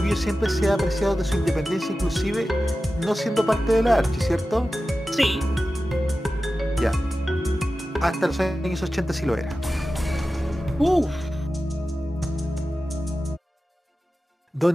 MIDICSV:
0, 0, Header, 1, 6, 480
1, 0, Start_track
1, 0, Key_signature, 4, "minor"
1, 0, Tempo, 681818
1, 82, Time_signature, 4, 2, 24, 8
1, 9420, End_track
2, 0, Start_track
2, 0, Title_t, "Marimba"
2, 0, Program_c, 0, 12
2, 0, Note_on_c, 0, 64, 77
2, 76, Note_off_c, 0, 64, 0
2, 82, Note_on_c, 0, 61, 83
2, 155, Note_off_c, 0, 61, 0
2, 322, Note_on_c, 0, 66, 80
2, 443, Note_off_c, 0, 66, 0
2, 560, Note_on_c, 0, 72, 84
2, 682, Note_off_c, 0, 72, 0
2, 928, Note_on_c, 0, 68, 75
2, 1030, Note_off_c, 0, 68, 0
2, 1041, Note_on_c, 0, 73, 87
2, 1162, Note_off_c, 0, 73, 0
2, 1169, Note_on_c, 0, 64, 74
2, 1276, Note_off_c, 0, 64, 0
2, 1282, Note_on_c, 0, 61, 76
2, 1355, Note_off_c, 0, 61, 0
2, 1522, Note_on_c, 0, 66, 83
2, 1643, Note_off_c, 0, 66, 0
2, 1763, Note_on_c, 0, 72, 77
2, 1883, Note_off_c, 0, 72, 0
2, 2131, Note_on_c, 0, 68, 77
2, 2231, Note_off_c, 0, 68, 0
2, 2243, Note_on_c, 0, 73, 79
2, 2363, Note_off_c, 0, 73, 0
2, 2372, Note_on_c, 0, 64, 80
2, 2477, Note_off_c, 0, 64, 0
2, 2483, Note_on_c, 0, 61, 91
2, 2555, Note_off_c, 0, 61, 0
2, 2722, Note_on_c, 0, 66, 75
2, 2843, Note_off_c, 0, 66, 0
2, 2962, Note_on_c, 0, 72, 83
2, 3083, Note_off_c, 0, 72, 0
2, 3329, Note_on_c, 0, 68, 74
2, 3430, Note_off_c, 0, 68, 0
2, 3442, Note_on_c, 0, 73, 80
2, 3563, Note_off_c, 0, 73, 0
2, 3571, Note_on_c, 0, 64, 81
2, 3677, Note_off_c, 0, 64, 0
2, 3682, Note_on_c, 0, 61, 84
2, 3755, Note_off_c, 0, 61, 0
2, 3923, Note_on_c, 0, 66, 85
2, 4043, Note_off_c, 0, 66, 0
2, 4163, Note_on_c, 0, 72, 75
2, 4284, Note_off_c, 0, 72, 0
2, 4530, Note_on_c, 0, 68, 81
2, 4631, Note_off_c, 0, 68, 0
2, 4643, Note_on_c, 0, 73, 77
2, 4764, Note_off_c, 0, 73, 0
2, 4771, Note_on_c, 0, 64, 81
2, 4877, Note_off_c, 0, 64, 0
2, 4883, Note_on_c, 0, 61, 86
2, 4955, Note_off_c, 0, 61, 0
2, 5122, Note_on_c, 0, 66, 79
2, 5243, Note_off_c, 0, 66, 0
2, 5362, Note_on_c, 0, 61, 81
2, 5483, Note_off_c, 0, 61, 0
2, 5729, Note_on_c, 0, 61, 76
2, 5836, Note_off_c, 0, 61, 0
2, 9420, End_track
3, 0, Start_track
3, 0, Title_t, "Analog synth pad"
3, 0, Program_c, 1, 89
3, 0, Note_on_c, 1, 49, 79
3, 0, Note_on_c, 1, 52, 75
3, 0, Note_on_c, 1, 57, 69
3, 0, Note_on_c, 1, 64, 90
3, 5813, Note_off_c, 1, 49, 0
3, 5813, Note_off_c, 1, 52, 0
3, 5813, Note_off_c, 1, 57, 0
3, 5813, Note_off_c, 1, 64, 0
3, 5841, Note_on_c, 1, 64, 82
3, 5842, Note_on_c, 1, 52, 65
3, 5842, Note_on_c, 1, 56, 67
3, 5842, Note_on_c, 1, 75, 64
3, 5843, Note_on_c, 1, 49, 75
3, 9420, Note_off_c, 1, 49, 0
3, 9420, Note_off_c, 1, 52, 0
3, 9420, Note_off_c, 1, 56, 0
3, 9420, Note_off_c, 1, 64, 0
3, 9420, Note_off_c, 1, 75, 0
3, 9420, End_track
4, 0, Start_track
4, 0, Title_t, "Analog synth bass"
4, 0, Program_c, 2, 38
4, 0, Note_on_c, 2, 37, 83
4, 495, Note_off_c, 2, 37, 0
4, 560, Note_on_c, 2, 32, 90
4, 927, Note_on_c, 2, 37, 97
4, 938, Note_off_c, 2, 32, 0
4, 1000, Note_off_c, 2, 37, 0
4, 1407, Note_on_c, 2, 32, 102
4, 1480, Note_off_c, 2, 32, 0
4, 1760, Note_on_c, 2, 37, 90
4, 1919, Note_off_c, 2, 37, 0
4, 2000, Note_on_c, 2, 37, 95
4, 2082, Note_off_c, 2, 37, 0
4, 2481, Note_on_c, 2, 32, 97
4, 2849, Note_on_c, 2, 37, 95
4, 2859, Note_off_c, 2, 32, 0
4, 2920, Note_off_c, 2, 37, 0
4, 2960, Note_on_c, 2, 42, 98
4, 3119, Note_off_c, 2, 42, 0
4, 3199, Note_on_c, 2, 37, 83
4, 3282, Note_off_c, 2, 37, 0
4, 3680, Note_on_c, 2, 37, 91
4, 3762, Note_off_c, 2, 37, 0
4, 3809, Note_on_c, 2, 37, 83
4, 4336, Note_off_c, 2, 37, 0
4, 4401, Note_on_c, 2, 32, 92
4, 4770, Note_on_c, 2, 37, 95
4, 4781, Note_off_c, 2, 32, 0
4, 5122, Note_on_c, 2, 40, 104
4, 5132, Note_off_c, 2, 37, 0
4, 5203, Note_off_c, 2, 40, 0
4, 5249, Note_on_c, 2, 37, 89
4, 5321, Note_off_c, 2, 37, 0
4, 5602, Note_on_c, 2, 37, 97
4, 5683, Note_off_c, 2, 37, 0
4, 5841, Note_on_c, 2, 37, 80
4, 9420, Note_off_c, 2, 37, 0
4, 9420, End_track
5, 0, Start_track
5, 0, Title_t, "Cajon"
5, 928, Note_on_c, 9, 38, 81
5, 930, Note_on_c, 9, 36, 81
5, 998, Note_off_c, 9, 38, 0
5, 1000, Note_off_c, 9, 36, 0
5, 1168, Note_on_c, 9, 38, 60
5, 1238, Note_off_c, 9, 38, 0
5, 2372, Note_on_c, 9, 38, 57
5, 2443, Note_off_c, 9, 38, 0
5, 2845, Note_on_c, 9, 38, 84
5, 2851, Note_on_c, 9, 36, 84
5, 2915, Note_off_c, 9, 38, 0
5, 2921, Note_off_c, 9, 36, 0
5, 3328, Note_on_c, 9, 38, 73
5, 3398, Note_off_c, 9, 38, 0
5, 3683, Note_on_c, 9, 36, 84
5, 3753, Note_off_c, 9, 36, 0
5, 3810, Note_on_c, 9, 38, 70
5, 3880, Note_off_c, 9, 38, 0
5, 4162, Note_on_c, 9, 36, 88
5, 4232, Note_off_c, 9, 36, 0
5, 4290, Note_on_c, 9, 38, 54
5, 4361, Note_off_c, 9, 38, 0
5, 4769, Note_on_c, 9, 38, 73
5, 4770, Note_on_c, 9, 36, 77
5, 4839, Note_off_c, 9, 38, 0
5, 4840, Note_off_c, 9, 36, 0
5, 5004, Note_on_c, 9, 38, 61
5, 5075, Note_off_c, 9, 38, 0
5, 5489, Note_on_c, 9, 38, 64
5, 5559, Note_off_c, 9, 38, 0
5, 5601, Note_on_c, 9, 38, 66
5, 5671, Note_off_c, 9, 38, 0
5, 6208, Note_on_c, 9, 38, 46
5, 6278, Note_off_c, 9, 38, 0
5, 6694, Note_on_c, 9, 36, 73
5, 6695, Note_on_c, 9, 38, 66
5, 6765, Note_off_c, 9, 36, 0
5, 6765, Note_off_c, 9, 38, 0
5, 7173, Note_on_c, 9, 38, 71
5, 7243, Note_off_c, 9, 38, 0
5, 7519, Note_on_c, 9, 36, 84
5, 7590, Note_off_c, 9, 36, 0
5, 7645, Note_on_c, 9, 38, 59
5, 7715, Note_off_c, 9, 38, 0
5, 8606, Note_on_c, 9, 36, 74
5, 8611, Note_on_c, 9, 38, 58
5, 8677, Note_off_c, 9, 36, 0
5, 8682, Note_off_c, 9, 38, 0
5, 8852, Note_on_c, 9, 38, 55
5, 8923, Note_off_c, 9, 38, 0
5, 9420, End_track
6, 0, Start_track
6, 0, Title_t, "Drums"
6, 78, Note_on_c, 9, 46, 65
6, 79, Note_on_c, 9, 69, 52
6, 80, Note_on_c, 9, 36, 99
6, 149, Note_off_c, 9, 46, 0
6, 149, Note_off_c, 9, 69, 0
6, 150, Note_off_c, 9, 36, 0
6, 206, Note_on_c, 9, 46, 46
6, 206, Note_on_c, 9, 69, 30
6, 276, Note_off_c, 9, 46, 0
6, 277, Note_off_c, 9, 69, 0
6, 445, Note_on_c, 9, 46, 30
6, 445, Note_on_c, 9, 69, 61
6, 515, Note_off_c, 9, 46, 0
6, 516, Note_off_c, 9, 69, 0
6, 558, Note_on_c, 9, 37, 74
6, 558, Note_on_c, 9, 46, 66
6, 559, Note_on_c, 9, 69, 51
6, 560, Note_on_c, 9, 36, 109
6, 629, Note_off_c, 9, 37, 0
6, 629, Note_off_c, 9, 46, 0
6, 629, Note_off_c, 9, 69, 0
6, 631, Note_off_c, 9, 36, 0
6, 685, Note_on_c, 9, 46, 44
6, 686, Note_on_c, 9, 69, 32
6, 756, Note_off_c, 9, 46, 0
6, 756, Note_off_c, 9, 69, 0
6, 927, Note_on_c, 9, 69, 65
6, 997, Note_off_c, 9, 69, 0
6, 1038, Note_on_c, 9, 46, 69
6, 1039, Note_on_c, 9, 69, 55
6, 1040, Note_on_c, 9, 36, 102
6, 1109, Note_off_c, 9, 46, 0
6, 1109, Note_off_c, 9, 69, 0
6, 1111, Note_off_c, 9, 36, 0
6, 1166, Note_on_c, 9, 46, 44
6, 1166, Note_on_c, 9, 69, 31
6, 1236, Note_off_c, 9, 46, 0
6, 1237, Note_off_c, 9, 69, 0
6, 1405, Note_on_c, 9, 46, 31
6, 1405, Note_on_c, 9, 69, 60
6, 1475, Note_off_c, 9, 46, 0
6, 1476, Note_off_c, 9, 69, 0
6, 1517, Note_on_c, 9, 46, 66
6, 1518, Note_on_c, 9, 69, 52
6, 1520, Note_on_c, 9, 36, 96
6, 1588, Note_off_c, 9, 46, 0
6, 1588, Note_off_c, 9, 69, 0
6, 1591, Note_off_c, 9, 36, 0
6, 1646, Note_on_c, 9, 46, 44
6, 1647, Note_on_c, 9, 69, 33
6, 1717, Note_off_c, 9, 46, 0
6, 1717, Note_off_c, 9, 69, 0
6, 1758, Note_on_c, 9, 37, 77
6, 1828, Note_off_c, 9, 37, 0
6, 1887, Note_on_c, 9, 46, 29
6, 1887, Note_on_c, 9, 69, 65
6, 1957, Note_off_c, 9, 46, 0
6, 1958, Note_off_c, 9, 69, 0
6, 1999, Note_on_c, 9, 46, 63
6, 2000, Note_on_c, 9, 69, 54
6, 2001, Note_on_c, 9, 36, 98
6, 2070, Note_off_c, 9, 46, 0
6, 2070, Note_off_c, 9, 69, 0
6, 2071, Note_off_c, 9, 36, 0
6, 2126, Note_on_c, 9, 46, 47
6, 2127, Note_on_c, 9, 69, 30
6, 2197, Note_off_c, 9, 46, 0
6, 2197, Note_off_c, 9, 69, 0
6, 2368, Note_on_c, 9, 46, 32
6, 2368, Note_on_c, 9, 69, 63
6, 2438, Note_off_c, 9, 46, 0
6, 2438, Note_off_c, 9, 69, 0
6, 2479, Note_on_c, 9, 37, 76
6, 2479, Note_on_c, 9, 46, 63
6, 2480, Note_on_c, 9, 69, 52
6, 2481, Note_on_c, 9, 36, 107
6, 2550, Note_off_c, 9, 37, 0
6, 2550, Note_off_c, 9, 46, 0
6, 2550, Note_off_c, 9, 69, 0
6, 2551, Note_off_c, 9, 36, 0
6, 2608, Note_on_c, 9, 46, 44
6, 2608, Note_on_c, 9, 69, 29
6, 2678, Note_off_c, 9, 46, 0
6, 2679, Note_off_c, 9, 69, 0
6, 2848, Note_on_c, 9, 69, 63
6, 2919, Note_off_c, 9, 69, 0
6, 2961, Note_on_c, 9, 36, 96
6, 2961, Note_on_c, 9, 46, 70
6, 2961, Note_on_c, 9, 69, 57
6, 3031, Note_off_c, 9, 36, 0
6, 3031, Note_off_c, 9, 46, 0
6, 3032, Note_off_c, 9, 69, 0
6, 3089, Note_on_c, 9, 46, 43
6, 3089, Note_on_c, 9, 69, 32
6, 3159, Note_off_c, 9, 46, 0
6, 3160, Note_off_c, 9, 69, 0
6, 3329, Note_on_c, 9, 46, 33
6, 3329, Note_on_c, 9, 69, 64
6, 3399, Note_off_c, 9, 46, 0
6, 3400, Note_off_c, 9, 69, 0
6, 3440, Note_on_c, 9, 46, 67
6, 3441, Note_on_c, 9, 36, 94
6, 3441, Note_on_c, 9, 69, 53
6, 3511, Note_off_c, 9, 46, 0
6, 3511, Note_off_c, 9, 69, 0
6, 3512, Note_off_c, 9, 36, 0
6, 3570, Note_on_c, 9, 46, 46
6, 3570, Note_on_c, 9, 69, 35
6, 3640, Note_off_c, 9, 46, 0
6, 3641, Note_off_c, 9, 69, 0
6, 3682, Note_on_c, 9, 37, 76
6, 3752, Note_off_c, 9, 37, 0
6, 3809, Note_on_c, 9, 46, 30
6, 3809, Note_on_c, 9, 69, 65
6, 3879, Note_off_c, 9, 46, 0
6, 3880, Note_off_c, 9, 69, 0
6, 3921, Note_on_c, 9, 36, 110
6, 3923, Note_on_c, 9, 46, 67
6, 3923, Note_on_c, 9, 69, 51
6, 3992, Note_off_c, 9, 36, 0
6, 3993, Note_off_c, 9, 46, 0
6, 3994, Note_off_c, 9, 69, 0
6, 4050, Note_on_c, 9, 46, 45
6, 4050, Note_on_c, 9, 69, 29
6, 4120, Note_off_c, 9, 46, 0
6, 4121, Note_off_c, 9, 69, 0
6, 4290, Note_on_c, 9, 46, 30
6, 4290, Note_on_c, 9, 69, 62
6, 4360, Note_off_c, 9, 46, 0
6, 4361, Note_off_c, 9, 69, 0
6, 4401, Note_on_c, 9, 36, 109
6, 4401, Note_on_c, 9, 37, 78
6, 4401, Note_on_c, 9, 46, 68
6, 4401, Note_on_c, 9, 69, 50
6, 4471, Note_off_c, 9, 37, 0
6, 4471, Note_off_c, 9, 46, 0
6, 4472, Note_off_c, 9, 36, 0
6, 4472, Note_off_c, 9, 69, 0
6, 4528, Note_on_c, 9, 46, 48
6, 4529, Note_on_c, 9, 69, 29
6, 4599, Note_off_c, 9, 46, 0
6, 4599, Note_off_c, 9, 69, 0
6, 4768, Note_on_c, 9, 46, 32
6, 4768, Note_on_c, 9, 69, 62
6, 4838, Note_off_c, 9, 46, 0
6, 4839, Note_off_c, 9, 69, 0
6, 4880, Note_on_c, 9, 46, 75
6, 4880, Note_on_c, 9, 69, 58
6, 4882, Note_on_c, 9, 36, 101
6, 4950, Note_off_c, 9, 46, 0
6, 4950, Note_off_c, 9, 69, 0
6, 4952, Note_off_c, 9, 36, 0
6, 5007, Note_on_c, 9, 46, 47
6, 5008, Note_on_c, 9, 69, 32
6, 5078, Note_off_c, 9, 46, 0
6, 5078, Note_off_c, 9, 69, 0
6, 5246, Note_on_c, 9, 46, 33
6, 5246, Note_on_c, 9, 69, 61
6, 5316, Note_off_c, 9, 46, 0
6, 5317, Note_off_c, 9, 69, 0
6, 5358, Note_on_c, 9, 46, 65
6, 5359, Note_on_c, 9, 69, 53
6, 5362, Note_on_c, 9, 36, 104
6, 5429, Note_off_c, 9, 46, 0
6, 5429, Note_off_c, 9, 69, 0
6, 5432, Note_off_c, 9, 36, 0
6, 5486, Note_on_c, 9, 46, 49
6, 5487, Note_on_c, 9, 69, 34
6, 5557, Note_off_c, 9, 46, 0
6, 5557, Note_off_c, 9, 69, 0
6, 5599, Note_on_c, 9, 37, 83
6, 5670, Note_off_c, 9, 37, 0
6, 5727, Note_on_c, 9, 46, 32
6, 5727, Note_on_c, 9, 69, 65
6, 5797, Note_off_c, 9, 46, 0
6, 5798, Note_off_c, 9, 69, 0
6, 5840, Note_on_c, 9, 69, 44
6, 5911, Note_off_c, 9, 69, 0
6, 5969, Note_on_c, 9, 69, 28
6, 6039, Note_off_c, 9, 69, 0
6, 6208, Note_on_c, 9, 69, 54
6, 6279, Note_off_c, 9, 69, 0
6, 6322, Note_on_c, 9, 69, 46
6, 6392, Note_off_c, 9, 69, 0
6, 6450, Note_on_c, 9, 69, 28
6, 6520, Note_off_c, 9, 69, 0
6, 6688, Note_on_c, 9, 69, 59
6, 6758, Note_off_c, 9, 69, 0
6, 6802, Note_on_c, 9, 69, 48
6, 6872, Note_off_c, 9, 69, 0
6, 6929, Note_on_c, 9, 69, 26
6, 6999, Note_off_c, 9, 69, 0
6, 7168, Note_on_c, 9, 69, 55
6, 7239, Note_off_c, 9, 69, 0
6, 7280, Note_on_c, 9, 69, 46
6, 7351, Note_off_c, 9, 69, 0
6, 7406, Note_on_c, 9, 69, 30
6, 7477, Note_off_c, 9, 69, 0
6, 7646, Note_on_c, 9, 69, 54
6, 7717, Note_off_c, 9, 69, 0
6, 7759, Note_on_c, 9, 69, 47
6, 7830, Note_off_c, 9, 69, 0
6, 7889, Note_on_c, 9, 69, 29
6, 7959, Note_off_c, 9, 69, 0
6, 8127, Note_on_c, 9, 69, 58
6, 8197, Note_off_c, 9, 69, 0
6, 8239, Note_on_c, 9, 69, 49
6, 8309, Note_off_c, 9, 69, 0
6, 8366, Note_on_c, 9, 69, 28
6, 8436, Note_off_c, 9, 69, 0
6, 8606, Note_on_c, 9, 69, 59
6, 8676, Note_off_c, 9, 69, 0
6, 8719, Note_on_c, 9, 69, 49
6, 8789, Note_off_c, 9, 69, 0
6, 8847, Note_on_c, 9, 69, 29
6, 8918, Note_off_c, 9, 69, 0
6, 9087, Note_on_c, 9, 69, 58
6, 9158, Note_off_c, 9, 69, 0
6, 9201, Note_on_c, 9, 69, 50
6, 9272, Note_off_c, 9, 69, 0
6, 9329, Note_on_c, 9, 69, 31
6, 9400, Note_off_c, 9, 69, 0
6, 9420, End_track
0, 0, End_of_file